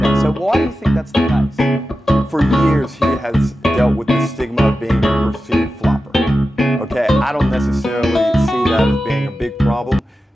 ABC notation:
X:1
M:4/4
L:1/16
Q:"Swing 16ths" 1/4=96
K:C#m
V:1 name="Clean electric guitar"
[B,EGc] z2 [B,EGc] z3 [B,EGc] z2 [B,EGc] z2 [B,EGc] z2 | [B,EGc] z2 [B,EGc] z3 [B,EGc] z2 [B,EGc] z2 [B,EGc] z2 | [B,EGc] z2 [B,EGc] z3 [B,EGc] z2 [B,EGc] z2 [B,EGc] z2 | z2 B, C E2 F G B8 |]
V:2 name="Slap bass" clef=bass
C,,2 z E,, z C,, z E,, C,, z C, z2 C,, z ^B,,, | C,,2 z E,, z C,, z E,, C,, z C, z2 C,, z ^B,,, | C,,2 z E,, z C,, z E,, C,, z C, z2 C,, z ^B,,, | C,,2 z E,, z C,, z E,, C,, z C, z2 C,, z ^B,,, |]